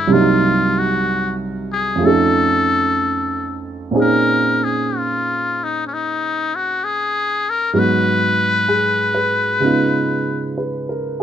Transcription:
Already playing: grand piano G2 D3 F3 G#3 B3, muted trumpet E4
0.07 grand piano C2 C3 F#3
0.12 grand piano A#3 D#4, muted trumpet F4
0.79 muted trumpet F#4
1.73 muted trumpet G#4
1.96 grand piano F2 F3
2.00 grand piano A3 C#4
2.05 grand piano D#4 A4, muted trumpet A4
3.91 grand piano A#2 A#3 C4 C#4 D#4
3.96 grand piano G#4
4.01 muted trumpet A#4
4.64 muted trumpet G#4
4.97 muted trumpet F4
5.64 muted trumpet D#4
5.87 muted trumpet C#4
5.94 muted trumpet D#4
6.56 muted trumpet F#4
6.84 muted trumpet G#4
7.50 muted trumpet A#4
7.73 grand piano G#2 F#3 G#3 B3 F#4, muted trumpet A#4
7.79 muted trumpet B4
8.68 grand piano G#4
9.15 grand piano B4
9.60 grand piano C#3 G#3 B3 D#4
9.65 grand piano F4
10.58 grand piano B4
10.89 grand piano A#4

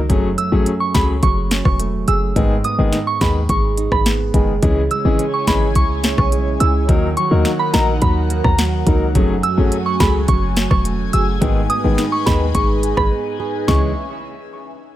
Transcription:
Already playing: 808-style bass C#2, nylon-string guitar F#3 A#3 D#4
0.09 808-style bass F#1, nylon-string guitar F#2, grand piano F#3 A3 C#4 G#4, kick, closed hi-hat
0.38 nylon-string guitar A3, synth bell E6, closed hi-hat
0.52 808-style bass A1, grand piano F#3 A3 C#4 G#4
0.66 nylon-string guitar C#4, closed hi-hat
0.80 synth bell C#6
0.94 808-style bass C#2, grand piano F#3 A3 C#4 G#4, nylon-string guitar G#4, synth bell B5, kick, snare, closed hi-hat
1.23 808-style bass F#1, nylon-string guitar F#3, synth bell C#6, kick, closed hi-hat
1.51 nylon-string guitar C#4, snare, closed hi-hat
1.65 808-style bass E1, synth bell C#6, kick, cross-stick
1.79 nylon-string guitar A3, closed hi-hat
2.08 808-style bass F#1, nylon-string guitar G#4, synth bell E6, closed hi-hat
2.36 808-style bass G#1, nylon-string guitar G#2, grand piano D#3 G#3 B3 G#4, kick, closed hi-hat
2.64 nylon-string guitar B3, synth bell D#6, closed hi-hat
2.78 808-style bass G#1, grand piano D#3 G#3 B3 G#4
2.93 nylon-string guitar D#4, snare, closed hi-hat
3.07 synth bell C#6
3.21 808-style bass D#2, grand piano D#3 G#3 B3 G#4, nylon-string guitar G#4, synth bell B5, kick, snare, closed hi-hat
3.49 808-style bass G#1, nylon-string guitar G#3, synth bell C#6, kick, closed hi-hat
3.77 nylon-string guitar D#4, closed hi-hat
3.92 808-style bass G#1, synth bell B5, kick, cross-stick
4.06 nylon-string guitar B3, snare, closed hi-hat
4.34 808-style bass F#1, grand piano D#3 G#3 B3 G#4, nylon-string guitar G#4, kick, closed hi-hat
4.62 808-style bass C#2, nylon-string guitar C#3, grand piano E3 G#3 C#4 G#4, analog synth pad E4 C#5 G#5, kick, closed hi-hat
4.91 nylon-string guitar G#3, synth bell E6, closed hi-hat
5.05 808-style bass G#1, grand piano E3 G#3 C#4 G#4
5.19 nylon-string guitar C#4, closed hi-hat
5.34 synth bell C#6
5.47 808-style bass G#1, grand piano E3 G#3 C#4 G#4, nylon-string guitar E4, synth bell B5, kick, snare, closed hi-hat
5.75 808-style bass C#2, nylon-string guitar G#3, synth bell C#6, kick, closed hi-hat
6.04 nylon-string guitar C#4, snare, closed hi-hat
6.18 808-style bass B1, synth bell C#6, kick, cross-stick
6.32 nylon-string guitar G#3, closed hi-hat
6.60 808-style bass C#2, nylon-string guitar E4, synth bell E6, closed hi-hat
6.88 808-style bass D#2, nylon-string guitar D#3, grand piano F#3 A#3 D#4 A#4, analog synth pad D#4 A#4 F#5, kick, closed hi-hat
7.17 nylon-string guitar F#3, synth bell C#6, closed hi-hat
7.31 808-style bass D#2, grand piano F#3 A#3 D#4 A#4
7.45 nylon-string guitar A#3, snare, closed hi-hat
7.59 synth bell B5
7.73 808-style bass A#1, grand piano F#3 A#3 D#4 A#4, nylon-string guitar D#4, synth bell A#5, snare, closed hi-hat
8.02 808-style bass D#2, nylon-string guitar F#3, synth bell B5, kick, closed hi-hat
8.30 nylon-string guitar A#3, closed hi-hat
8.44 808-style bass D#2, synth bell A#5, kick, cross-stick
8.58 nylon-string guitar F#3, snare, closed hi-hat
8.87 808-style bass C#2, grand piano F#3 A#3 D#4 A#4, nylon-string guitar D#4, kick, closed hi-hat
9.15 808-style bass F#1, nylon-string guitar F#2, grand piano F#3 A3 C#4 G#4, analog synth pad A3 F#4 G#5, kick, closed hi-hat
9.43 nylon-string guitar A3, synth bell E6, closed hi-hat
9.57 808-style bass A1, grand piano F#3 A3 C#4 G#4
9.72 nylon-string guitar C#4, closed hi-hat
9.86 synth bell C#6
10.00 808-style bass C#2, grand piano F#3 A3 C#4 G#4, nylon-string guitar G#4, synth bell B5, kick, snare, closed hi-hat
10.28 808-style bass F#1, nylon-string guitar F#3, synth bell C#6, kick, closed hi-hat
10.57 nylon-string guitar C#4, snare, closed hi-hat
10.71 808-style bass E1, synth bell C#6, kick, cross-stick
10.85 nylon-string guitar A3, closed hi-hat
11.13 808-style bass F#1, nylon-string guitar G#4, synth bell E6, closed hi-hat
11.41 808-style bass G#1, nylon-string guitar G#2, grand piano D#3 G#3 B3 G#4, analog synth pad D#4 B4, kick, closed hi-hat
11.70 nylon-string guitar B3, synth bell D#6, closed hi-hat
11.84 808-style bass G#1, grand piano D#3 G#3 B3 G#4
11.98 nylon-string guitar D#4, snare, closed hi-hat
12.12 synth bell C#6
12.26 808-style bass D#2, grand piano D#3 G#3 B3 G#4, nylon-string guitar G#4, synth bell B5, kick, snare, closed hi-hat
12.55 808-style bass G#1, nylon-string guitar G#3, synth bell C#6, kick, closed hi-hat
12.83 nylon-string guitar D#4, closed hi-hat
12.97 808-style bass G#1, synth bell B5, kick, cross-stick
13.11 nylon-string guitar B3
13.40 nylon-string guitar G#4
13.67 808-style bass C#2, nylon-string guitar C#3 G#3 C#4 E4 G#4, grand piano E3 G#3 C#4 G#4, synth bell C#6, snare, floor tom

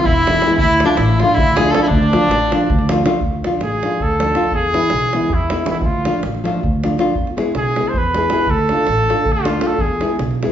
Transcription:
0.04 upright bass E1, trumpet E4, violin E4, davul low
0.27 nylon-string guitar E3 G#3 B3 E4, davul high
0.35 davul high
0.42 davul high
0.46 nylon-string guitar E3 G#3 B3 E4
0.51 davul high
0.58 upright bass D2, violin E4, trumpet E4, davul low
0.69 davul high
0.80 nylon-string guitar F3, davul high
0.84 nylon-string guitar A3 D4 F4, trumpet D4, violin D4
0.89 davul high
0.97 upright bass A1, violin E4, trumpet E4, davul high
1.08 davul high
1.20 nylon-string guitar F3 A3, violin F4, trumpet F4, davul high
1.24 nylon-string guitar D4 F4
1.29 davul high
1.34 upright bass D2, violin E4, trumpet E4, davul low
1.56 nylon-string guitar F3 A3 D4, violin G#4, trumpet G#4, davul high
1.60 nylon-string guitar F4
1.67 violin A4, davul high
1.73 nylon-string guitar F3 A3 D4 F4, trumpet A4, davul high
1.82 violin E4, trumpet E4, davul high
1.88 upright bass D2, violin D4, trumpet D4, davul low
2.02 davul high
2.13 nylon-string guitar F3 A3 D4 F4, davul high
2.29 upright bass A1, davul high
2.52 nylon-string guitar F3 A3 D4 F4, davul high
2.61 davul high
2.70 upright bass D2, davul low
2.79 davul high
2.89 nylon-string guitar F3 A3 D4 F4, davul high
3.05 nylon-string guitar F3 A3 D4 F4, davul high
3.21 upright bass D2, davul low
3.44 nylon-string guitar F3 A3 D4 F4, davul high
3.52 davul high
3.61 upright bass A1, trumpet G#4, davul high
3.72 davul high
3.83 nylon-string guitar F3 A3 D4 F4, davul high
3.91 davul high
4.00 upright bass D2, trumpet A4, davul low
4.19 nylon-string guitar F3 A3 D4 F4, davul high
4.35 nylon-string guitar F3 A3 D4 F4, davul high
4.44 davul high
4.52 upright bass E2, trumpet G#4, davul low
4.73 nylon-string guitar E3 G#3 B3 E4, davul high
4.83 davul high
4.90 upright bass B1, davul high
5.02 davul high
5.13 nylon-string guitar E3 G#3 B3 E4, davul high
5.22 davul high
5.30 upright bass E2, davul low
5.34 trumpet E4
5.50 nylon-string guitar E3 G#3 B3 E4, davul high
5.66 nylon-string guitar E3 G#3 B3 E4, davul high
5.70 trumpet E4
5.75 davul high
5.81 upright bass D2, trumpet F4, davul low
6.05 nylon-string guitar F3 A3 D4 F4, davul high
6.14 davul high
6.23 upright bass A1, davul high
6.35 davul high
6.44 nylon-string guitar F3 A3 D4 F4, davul high
6.54 davul high
6.63 upright bass D2, davul low
6.83 nylon-string guitar F3 A3 D4 F4, davul high
6.98 nylon-string guitar F3 A3 D4 F4, davul high
7.07 davul high
7.15 upright bass E2, davul low
7.27 davul high
7.37 nylon-string guitar G#3 B3 E4 G#4, davul high
7.46 davul high
7.55 upright bass B1, trumpet G#4, davul high
7.76 nylon-string guitar G#3 B3 E4 G#4, davul high
7.86 trumpet C5, davul high
7.94 upright bass E2, trumpet B4, davul low
8.14 nylon-string guitar G#3 B3 E4 G#4, davul high
8.30 nylon-string guitar G#3 B3 E4 G#4, davul high
8.47 upright bass D2, trumpet A4, davul low
8.69 nylon-string guitar A3 D4 F4, davul high
8.74 nylon-string guitar A4
8.87 upright bass A1, davul high
9.00 davul high
9.09 nylon-string guitar A3 D4 F4 A4, davul high
9.19 davul high
9.25 upright bass D2, davul low
9.32 trumpet F4
9.45 nylon-string guitar A3 D4 F4 A4, davul high
9.61 nylon-string guitar A3 D4 F4 A4, davul high
9.67 trumpet A4, davul high
9.78 upright bass E2, trumpet G#4, davul low
10.00 nylon-string guitar G#3 B3 E4 G#4, davul high
10.10 davul high
10.19 upright bass B1, davul high
10.31 davul high
10.43 nylon-string guitar G#3 B3 E4 G#4, davul high

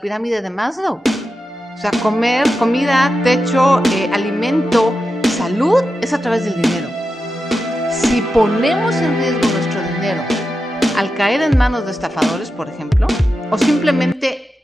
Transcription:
0.36 synth drone F3 D4 A4 F5
1.06 snare
1.93 snare
2.45 snare
3.15 synth drone E5
3.85 snare
4.72 snare
5.24 snare
5.94 synth drone E3 B3 G4 E5
6.64 snare
7.51 snare
8.04 snare
8.73 synth drone D5
9.43 snare
10.30 snare
10.82 snare
11.52 synth drone F3 D4 A4 F5, kick
12.22 snare
12.92 kick
13.09 snare
13.19 kick
13.61 snare

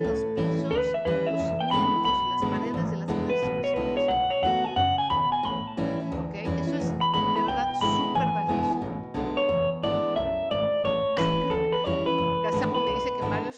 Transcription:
Already playing: clean electric guitar A4
0.04 upright bass C#2, steel-string acoustic guitar A2
0.25 muted upright bass stroke
0.37 upright bass A1, steel-string acoustic guitar E3 G3 C#4 E4
0.59 steel-string acoustic guitar C#4 E4, muted upright bass stroke
0.71 upright bass D2, clean electric guitar B4
0.94 clean electric guitar E5, muted upright bass stroke
1.05 upright bass D#2, steel-string acoustic guitar E3 G3 C#4 E4, clean electric guitar B4
1.26 steel-string acoustic guitar C#4 E4, clean electric guitar E5, muted upright bass stroke
1.39 upright bass E1, steel-string acoustic guitar E2
1.60 clean electric guitar G5, muted upright bass stroke
1.71 upright bass G#1, steel-string acoustic guitar D3 G#3 B3 E4, clean electric guitar B5
1.94 steel-string acoustic guitar B3 E4, muted upright bass stroke
2.05 upright bass B1, steel-string acoustic guitar B2, clean electric guitar B5
2.28 muted upright bass stroke
2.39 upright bass G#1, steel-string acoustic guitar D3 G#3 B3 E4
2.62 steel-string acoustic guitar B3 E4, muted upright bass stroke
2.73 upright bass G#1, steel-string acoustic guitar E2
2.96 muted upright bass stroke
3.08 upright bass E1, steel-string acoustic guitar D3 G#3 B3 E4
3.30 steel-string acoustic guitar B3 E4, clean electric guitar B4, muted upright bass stroke
3.42 upright bass A1, steel-string acoustic guitar B2
3.64 clean electric guitar C#5, muted upright bass stroke
3.74 upright bass B1, steel-string acoustic guitar D3 G#3 B3 E4, clean electric guitar B4
3.97 clean electric guitar C#5, muted upright bass stroke
4.08 upright bass B1, steel-string acoustic guitar B2, clean electric guitar F#5
4.30 clean electric guitar C#5, muted upright bass stroke
4.42 upright bass D#2, steel-string acoustic guitar D#3 A3 B3, clean electric guitar F#5
4.46 steel-string acoustic guitar F#4
4.64 steel-string acoustic guitar B3 F#4, clean electric guitar G#5, muted upright bass stroke
4.76 upright bass F#2, steel-string acoustic guitar C#3, clean electric guitar F#5
4.98 clean electric guitar G#5, muted upright bass stroke
5.10 upright bass D#2, steel-string acoustic guitar B2, clean electric guitar B5
5.32 clean electric guitar G#5, muted upright bass stroke
5.43 upright bass A1, steel-string acoustic guitar A2, clean electric guitar B5
5.66 clean electric guitar A5, muted upright bass stroke
5.77 upright bass A1, steel-string acoustic guitar E3 G3 C#4 E4
6.00 steel-string acoustic guitar C#4 E4, muted upright bass stroke
6.12 upright bass D2, steel-string acoustic guitar E2
6.33 muted upright bass stroke
6.45 upright bass E2, steel-string acoustic guitar E3 G3 C#4 E4
6.67 steel-string acoustic guitar C#4 E4
6.80 upright bass E1, steel-string acoustic guitar E2
7.01 clean electric guitar B5, muted upright bass stroke
7.13 upright bass G#1, steel-string acoustic guitar D3 G#3 B3 E4, clean electric guitar B5
7.35 steel-string acoustic guitar B3 E4, clean electric guitar B5, muted upright bass stroke
7.47 upright bass B1, steel-string acoustic guitar B2, clean electric guitar G5
7.68 muted upright bass stroke
7.80 upright bass G#1, steel-string acoustic guitar D3 G#3 B3 E4, clean electric guitar B5
8.03 muted upright bass stroke
8.14 upright bass G#1, steel-string acoustic guitar E2, clean electric guitar G#5
8.34 muted upright bass stroke
8.47 upright bass E1, steel-string acoustic guitar D3 G#3 B3 E4
8.69 steel-string acoustic guitar B3 E4, muted upright bass stroke
8.81 upright bass A1, steel-string acoustic guitar B2
9.03 muted upright bass stroke
9.14 upright bass B1, steel-string acoustic guitar D3 G#3 B3 E4
9.36 clean electric guitar C#5, muted upright bass stroke
9.48 upright bass E1, steel-string acoustic guitar E2
9.71 muted upright bass stroke
9.83 upright bass G#1, steel-string acoustic guitar D3 G#3 B3 E4, clean electric guitar D5
10.16 upright bass B1, steel-string acoustic guitar F#2, clean electric guitar E5
10.39 muted upright bass stroke
10.51 upright bass G#1, steel-string acoustic guitar G#2, clean electric guitar D5
10.73 muted upright bass stroke
10.84 upright bass A1, steel-string acoustic guitar A2, clean electric guitar C#5
11.07 muted upright bass stroke
11.17 upright bass A1, steel-string acoustic guitar E3 G3 C#4 E4, clean electric guitar B4
11.39 steel-string acoustic guitar C#4 E4, muted upright bass stroke
11.50 upright bass D2, steel-string acoustic guitar E2, clean electric guitar A4
11.72 clean electric guitar B4, muted upright bass stroke
11.84 upright bass E2, steel-string acoustic guitar E3 G3 C#4 E4, clean electric guitar C#5
12.06 steel-string acoustic guitar C#4 E4, clean electric guitar B4, muted upright bass stroke
12.18 upright bass E1, steel-string acoustic guitar E2
12.40 muted upright bass stroke
12.52 upright bass G#1, steel-string acoustic guitar D3 G#3 B3 E4
12.74 steel-string acoustic guitar B3 E4, clean electric guitar B4, muted upright bass stroke
12.87 upright bass B1, steel-string acoustic guitar B2
13.08 muted upright bass stroke
13.21 upright bass G#1, steel-string acoustic guitar D3 G#3 B3 E4
13.43 muted upright bass stroke

